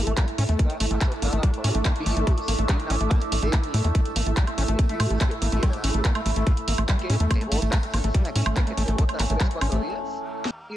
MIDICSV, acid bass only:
0, 0, Header, 1, 2, 480
1, 0, Start_track
1, 0, Key_signature, 3, "major"
1, 0, Tempo, 419580
1, 678, Time_signature, 4, 2, 24, 8
1, 12022, End_track
2, 0, Start_track
2, 0, Title_t, "Acid bass"
2, 0, Program_c, 0, 38
2, 78, Note_on_c, 0, 57, 78
2, 142, Note_off_c, 0, 57, 0
2, 198, Note_on_c, 0, 55, 106
2, 293, Note_off_c, 0, 55, 0
2, 438, Note_on_c, 0, 61, 102
2, 502, Note_off_c, 0, 61, 0
2, 558, Note_on_c, 0, 57, 76
2, 678, Note_on_c, 0, 58, 102
2, 695, Note_off_c, 0, 57, 0
2, 773, Note_off_c, 0, 58, 0
2, 918, Note_on_c, 0, 57, 106
2, 981, Note_off_c, 0, 57, 0
2, 1038, Note_on_c, 0, 57, 76
2, 1133, Note_off_c, 0, 57, 0
2, 1158, Note_on_c, 0, 57, 104
2, 1222, Note_off_c, 0, 57, 0
2, 1398, Note_on_c, 0, 58, 78
2, 1462, Note_off_c, 0, 58, 0
2, 1518, Note_on_c, 0, 57, 76
2, 1581, Note_off_c, 0, 57, 0
2, 1638, Note_on_c, 0, 55, 103
2, 1733, Note_off_c, 0, 55, 0
2, 1878, Note_on_c, 0, 61, 101
2, 1941, Note_off_c, 0, 61, 0
2, 1998, Note_on_c, 0, 57, 76
2, 2118, Note_on_c, 0, 58, 104
2, 2135, Note_off_c, 0, 57, 0
2, 2213, Note_off_c, 0, 58, 0
2, 2358, Note_on_c, 0, 57, 105
2, 2422, Note_off_c, 0, 57, 0
2, 2478, Note_on_c, 0, 57, 75
2, 2573, Note_off_c, 0, 57, 0
2, 2598, Note_on_c, 0, 57, 102
2, 2662, Note_off_c, 0, 57, 0
2, 2838, Note_on_c, 0, 58, 80
2, 2902, Note_off_c, 0, 58, 0
2, 2958, Note_on_c, 0, 57, 78
2, 3022, Note_off_c, 0, 57, 0
2, 3078, Note_on_c, 0, 55, 104
2, 3173, Note_off_c, 0, 55, 0
2, 3318, Note_on_c, 0, 61, 105
2, 3382, Note_off_c, 0, 61, 0
2, 3438, Note_on_c, 0, 57, 78
2, 3559, Note_on_c, 0, 58, 101
2, 3576, Note_off_c, 0, 57, 0
2, 3654, Note_off_c, 0, 58, 0
2, 3799, Note_on_c, 0, 57, 76
2, 3837, Note_off_c, 0, 57, 0
2, 3919, Note_on_c, 0, 57, 79
2, 3982, Note_off_c, 0, 57, 0
2, 4039, Note_on_c, 0, 57, 100
2, 4102, Note_off_c, 0, 57, 0
2, 4278, Note_on_c, 0, 57, 81
2, 4374, Note_off_c, 0, 57, 0
2, 4398, Note_on_c, 0, 57, 77
2, 4436, Note_off_c, 0, 57, 0
2, 4518, Note_on_c, 0, 57, 101
2, 4582, Note_off_c, 0, 57, 0
2, 4758, Note_on_c, 0, 58, 79
2, 4822, Note_off_c, 0, 58, 0
2, 4879, Note_on_c, 0, 57, 80
2, 4942, Note_off_c, 0, 57, 0
2, 4999, Note_on_c, 0, 55, 105
2, 5094, Note_off_c, 0, 55, 0
2, 5239, Note_on_c, 0, 61, 101
2, 5302, Note_off_c, 0, 61, 0
2, 5359, Note_on_c, 0, 57, 77
2, 5479, Note_on_c, 0, 58, 104
2, 5496, Note_off_c, 0, 57, 0
2, 5574, Note_off_c, 0, 58, 0
2, 5598, Note_on_c, 0, 57, 80
2, 5662, Note_off_c, 0, 57, 0
2, 5718, Note_on_c, 0, 57, 100
2, 5782, Note_off_c, 0, 57, 0
2, 5838, Note_on_c, 0, 57, 76
2, 5933, Note_off_c, 0, 57, 0
2, 5958, Note_on_c, 0, 57, 100
2, 6022, Note_off_c, 0, 57, 0
2, 6198, Note_on_c, 0, 58, 79
2, 6262, Note_off_c, 0, 58, 0
2, 6318, Note_on_c, 0, 57, 76
2, 6382, Note_off_c, 0, 57, 0
2, 6438, Note_on_c, 0, 55, 104
2, 6534, Note_off_c, 0, 55, 0
2, 6678, Note_on_c, 0, 61, 105
2, 6742, Note_off_c, 0, 61, 0
2, 6799, Note_on_c, 0, 57, 76
2, 6918, Note_on_c, 0, 58, 103
2, 6935, Note_off_c, 0, 57, 0
2, 7013, Note_off_c, 0, 58, 0
2, 7038, Note_on_c, 0, 57, 81
2, 7102, Note_off_c, 0, 57, 0
2, 7158, Note_on_c, 0, 57, 105
2, 7222, Note_off_c, 0, 57, 0
2, 7278, Note_on_c, 0, 57, 79
2, 7373, Note_off_c, 0, 57, 0
2, 7398, Note_on_c, 0, 57, 107
2, 7462, Note_off_c, 0, 57, 0
2, 7638, Note_on_c, 0, 58, 77
2, 7702, Note_off_c, 0, 58, 0
2, 7758, Note_on_c, 0, 57, 76
2, 7822, Note_off_c, 0, 57, 0
2, 7878, Note_on_c, 0, 55, 104
2, 7973, Note_off_c, 0, 55, 0
2, 8118, Note_on_c, 0, 61, 108
2, 8182, Note_off_c, 0, 61, 0
2, 8238, Note_on_c, 0, 57, 78
2, 8358, Note_on_c, 0, 58, 104
2, 8375, Note_off_c, 0, 57, 0
2, 8453, Note_off_c, 0, 58, 0
2, 8479, Note_on_c, 0, 57, 77
2, 8542, Note_off_c, 0, 57, 0
2, 8598, Note_on_c, 0, 57, 106
2, 8662, Note_off_c, 0, 57, 0
2, 8718, Note_on_c, 0, 57, 80
2, 8813, Note_off_c, 0, 57, 0
2, 8839, Note_on_c, 0, 57, 105
2, 8902, Note_off_c, 0, 57, 0
2, 9079, Note_on_c, 0, 58, 78
2, 9142, Note_off_c, 0, 58, 0
2, 9198, Note_on_c, 0, 57, 77
2, 9262, Note_off_c, 0, 57, 0
2, 9319, Note_on_c, 0, 55, 105
2, 9414, Note_off_c, 0, 55, 0
2, 9558, Note_on_c, 0, 61, 103
2, 9622, Note_off_c, 0, 61, 0
2, 9679, Note_on_c, 0, 57, 79
2, 9798, Note_on_c, 0, 58, 105
2, 9816, Note_off_c, 0, 57, 0
2, 9894, Note_off_c, 0, 58, 0
2, 9918, Note_on_c, 0, 57, 75
2, 9982, Note_off_c, 0, 57, 0
2, 10038, Note_on_c, 0, 57, 105
2, 10102, Note_off_c, 0, 57, 0
2, 10158, Note_on_c, 0, 57, 74
2, 10254, Note_off_c, 0, 57, 0
2, 10279, Note_on_c, 0, 57, 100
2, 10342, Note_off_c, 0, 57, 0
2, 10518, Note_on_c, 0, 58, 79
2, 10582, Note_off_c, 0, 58, 0
2, 10638, Note_on_c, 0, 57, 77
2, 10702, Note_off_c, 0, 57, 0
2, 10758, Note_on_c, 0, 55, 105
2, 10853, Note_off_c, 0, 55, 0
2, 10999, Note_on_c, 0, 61, 105
2, 11062, Note_off_c, 0, 61, 0
2, 11119, Note_on_c, 0, 57, 79
2, 11238, Note_off_c, 0, 57, 0
2, 12022, End_track
0, 0, End_of_file